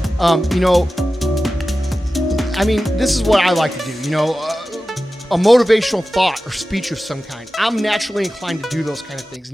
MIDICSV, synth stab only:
0, 0, Header, 1, 2, 480
1, 0, Start_track
1, 0, Tempo, 468750
1, 43, Time_signature, 4, 2, 24, 8
1, 9587, End_track
2, 0, Start_track
2, 0, Title_t, "Synth stab"
2, 0, Program_c, 0, 62
2, 282, Note_on_c, 0, 66, 72
2, 283, Note_on_c, 0, 64, 67
2, 283, Note_on_c, 0, 74, 87
2, 284, Note_on_c, 0, 61, 76
2, 396, Note_off_c, 0, 61, 0
2, 396, Note_off_c, 0, 64, 0
2, 396, Note_off_c, 0, 66, 0
2, 396, Note_off_c, 0, 74, 0
2, 1004, Note_on_c, 0, 66, 83
2, 1004, Note_on_c, 0, 74, 104
2, 1005, Note_on_c, 0, 61, 91
2, 1005, Note_on_c, 0, 64, 85
2, 1116, Note_off_c, 0, 74, 0
2, 1117, Note_off_c, 0, 61, 0
2, 1117, Note_off_c, 0, 64, 0
2, 1117, Note_off_c, 0, 66, 0
2, 1244, Note_on_c, 0, 49, 91
2, 1244, Note_on_c, 0, 64, 89
2, 1244, Note_on_c, 0, 66, 82
2, 1244, Note_on_c, 0, 74, 102
2, 1954, Note_off_c, 0, 49, 0
2, 1954, Note_off_c, 0, 64, 0
2, 1954, Note_off_c, 0, 66, 0
2, 1954, Note_off_c, 0, 74, 0
2, 2204, Note_on_c, 0, 63, 76
2, 2205, Note_on_c, 0, 60, 83
2, 2205, Note_on_c, 0, 65, 75
2, 2205, Note_on_c, 0, 75, 96
2, 2905, Note_off_c, 0, 60, 0
2, 2905, Note_off_c, 0, 63, 0
2, 2905, Note_off_c, 0, 65, 0
2, 2905, Note_off_c, 0, 75, 0
2, 2925, Note_on_c, 0, 60, 75
2, 2925, Note_on_c, 0, 63, 70
2, 2925, Note_on_c, 0, 73, 86
2, 2926, Note_on_c, 0, 65, 68
2, 3046, Note_off_c, 0, 60, 0
2, 3046, Note_off_c, 0, 63, 0
2, 3046, Note_off_c, 0, 65, 0
2, 3046, Note_off_c, 0, 73, 0
2, 3085, Note_on_c, 0, 65, 82
2, 3085, Note_on_c, 0, 73, 99
2, 3086, Note_on_c, 0, 60, 84
2, 3086, Note_on_c, 0, 63, 82
2, 3152, Note_off_c, 0, 60, 0
2, 3152, Note_off_c, 0, 63, 0
2, 3152, Note_off_c, 0, 65, 0
2, 3152, Note_off_c, 0, 73, 0
2, 3324, Note_on_c, 0, 60, 74
2, 3324, Note_on_c, 0, 63, 71
2, 3324, Note_on_c, 0, 65, 70
2, 3324, Note_on_c, 0, 73, 86
2, 3380, Note_off_c, 0, 60, 0
2, 3380, Note_off_c, 0, 63, 0
2, 3380, Note_off_c, 0, 65, 0
2, 3380, Note_off_c, 0, 73, 0
2, 3563, Note_on_c, 0, 65, 67
2, 3563, Note_on_c, 0, 72, 76
2, 3563, Note_on_c, 0, 73, 81
2, 3564, Note_on_c, 0, 63, 69
2, 3873, Note_off_c, 0, 72, 0
2, 3873, Note_off_c, 0, 73, 0
2, 3874, Note_off_c, 0, 63, 0
2, 3874, Note_off_c, 0, 65, 0
2, 4122, Note_on_c, 0, 64, 64
2, 4123, Note_on_c, 0, 61, 72
2, 4123, Note_on_c, 0, 74, 79
2, 4124, Note_on_c, 0, 66, 65
2, 4236, Note_off_c, 0, 61, 0
2, 4236, Note_off_c, 0, 64, 0
2, 4236, Note_off_c, 0, 66, 0
2, 4236, Note_off_c, 0, 74, 0
2, 4842, Note_on_c, 0, 64, 79
2, 4842, Note_on_c, 0, 74, 92
2, 4843, Note_on_c, 0, 61, 89
2, 4843, Note_on_c, 0, 66, 81
2, 4955, Note_off_c, 0, 64, 0
2, 4956, Note_off_c, 0, 61, 0
2, 4956, Note_off_c, 0, 66, 0
2, 4956, Note_off_c, 0, 74, 0
2, 5081, Note_on_c, 0, 49, 88
2, 5081, Note_on_c, 0, 64, 82
2, 5081, Note_on_c, 0, 66, 80
2, 5081, Note_on_c, 0, 74, 92
2, 5792, Note_off_c, 0, 49, 0
2, 5792, Note_off_c, 0, 66, 0
2, 5793, Note_off_c, 0, 64, 0
2, 5793, Note_off_c, 0, 74, 0
2, 6043, Note_on_c, 0, 75, 87
2, 6044, Note_on_c, 0, 60, 81
2, 6044, Note_on_c, 0, 63, 76
2, 6044, Note_on_c, 0, 65, 75
2, 6744, Note_off_c, 0, 60, 0
2, 6744, Note_off_c, 0, 63, 0
2, 6744, Note_off_c, 0, 65, 0
2, 6744, Note_off_c, 0, 75, 0
2, 6762, Note_on_c, 0, 60, 73
2, 6762, Note_on_c, 0, 65, 68
2, 6762, Note_on_c, 0, 73, 82
2, 6763, Note_on_c, 0, 63, 65
2, 6884, Note_off_c, 0, 60, 0
2, 6884, Note_off_c, 0, 65, 0
2, 6884, Note_off_c, 0, 73, 0
2, 6885, Note_off_c, 0, 63, 0
2, 6922, Note_on_c, 0, 65, 74
2, 6923, Note_on_c, 0, 60, 83
2, 6923, Note_on_c, 0, 63, 74
2, 6923, Note_on_c, 0, 73, 91
2, 6988, Note_off_c, 0, 63, 0
2, 6988, Note_off_c, 0, 65, 0
2, 6991, Note_off_c, 0, 60, 0
2, 6991, Note_off_c, 0, 73, 0
2, 7001, Note_on_c, 0, 63, 65
2, 7001, Note_on_c, 0, 65, 63
2, 7001, Note_on_c, 0, 72, 69
2, 7001, Note_on_c, 0, 73, 78
2, 7712, Note_off_c, 0, 63, 0
2, 7712, Note_off_c, 0, 65, 0
2, 7713, Note_off_c, 0, 72, 0
2, 7713, Note_off_c, 0, 73, 0
2, 7961, Note_on_c, 0, 61, 77
2, 7961, Note_on_c, 0, 64, 66
2, 7961, Note_on_c, 0, 66, 69
2, 7961, Note_on_c, 0, 74, 80
2, 8075, Note_off_c, 0, 61, 0
2, 8075, Note_off_c, 0, 64, 0
2, 8075, Note_off_c, 0, 66, 0
2, 8075, Note_off_c, 0, 74, 0
2, 8682, Note_on_c, 0, 61, 92
2, 8682, Note_on_c, 0, 64, 78
2, 8682, Note_on_c, 0, 66, 81
2, 8682, Note_on_c, 0, 74, 97
2, 8795, Note_off_c, 0, 61, 0
2, 8795, Note_off_c, 0, 64, 0
2, 8795, Note_off_c, 0, 66, 0
2, 8795, Note_off_c, 0, 74, 0
2, 8922, Note_on_c, 0, 49, 89
2, 8922, Note_on_c, 0, 64, 82
2, 8922, Note_on_c, 0, 66, 79
2, 8922, Note_on_c, 0, 74, 98
2, 9587, Note_off_c, 0, 49, 0
2, 9587, Note_off_c, 0, 64, 0
2, 9587, Note_off_c, 0, 66, 0
2, 9587, Note_off_c, 0, 74, 0
2, 9587, End_track
0, 0, End_of_file